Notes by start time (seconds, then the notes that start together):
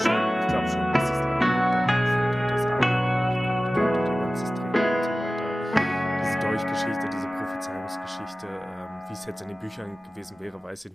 Already playing: A1 A2 E3 B3 C#4 E4
0.03 F#3 A3 B3 C#4 E4 F#4
0.49 E2
0.93 C#2 A3 B3 C#4 E4 F#4
0.97 E3
1.40 B1 B2 F#3 B3 D4 F#4
1.85 B1 G#4
1.90 G#3
2.79 B1 F#3 B3 D4 F#4
2.84 F#3
3.75 E2 B2 G#3 B3 E4 G#4
4.25 B1
4.74 G#3 B3 E4 G#4
5.25 E2
5.73 F#1 F#2 A3 C#4
5.77 C#4 F#4